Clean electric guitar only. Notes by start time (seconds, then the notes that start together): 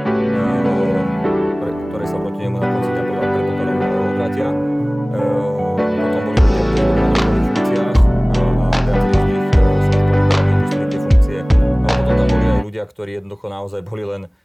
0.06 A2
0.44 B3 C#4 F#4 G4 A4
0.85 E2
1.24 D4 E4 F#4 G4 A4
1.64 E2
2.03 D4 E4 F#4 G4 A4
2.43 B2
2.82 F#4 G4 B4
3.22 G2
3.61 F#4 G4 B4
4.01 G2
4.39 D4 A4 B4 C#5
4.80 B2
5.18 D4 A4 B4 C#5 A5
5.58 F#2 F#5
5.78 D5
5.97 D4 A4 B4 C#5 E5
6.77 F#4 G4 B4 C#5
7.55 F#4 G4 A4 D5
8.34 F#4 G4 A4 B4
9.13 F#4 G4 B4 D5
9.92 F#4 G4 B4 D5
10.71 D4 A4 B4 C#5
11.50 D4 A4 B4 C#5
11.90 C#5
12.29 D4 A4 B4 C#5 A5